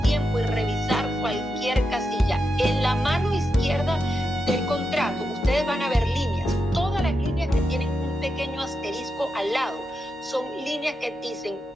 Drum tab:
RD |x-x-x-x-x-x-x-x-|x-x-x-x-x-x-----|----------------|
HH |----------------|----------------|o---------------|
SD |----o-------o---|----o-------o---|----------------|
T1 |----------------|-------------o--|----------------|
T2 |----------------|--------------o-|----------------|
FT |----------------|---------------o|----------------|
BD |o-------o-o-----|o-------o-o-----|o---------------|